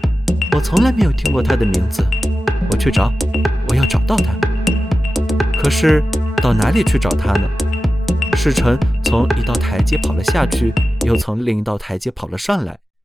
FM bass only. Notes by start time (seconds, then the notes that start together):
0.28 D2
0.77 C2
1.26 D2
1.39 D2
1.74 D2
2.23 D2
2.72 C2
3.21 D2
3.34 D2
3.70 D2
4.18 D2
4.67 C2
5.16 D2
5.30 D2
5.65 D2
6.13 D2
6.62 C2
7.11 D2
7.25 D2
7.60 D2
8.08 D2
8.57 C2
9.06 D2
9.20 D2
9.55 D2
10.04 D2
10.52 C2
11.01 D2
11.15 D2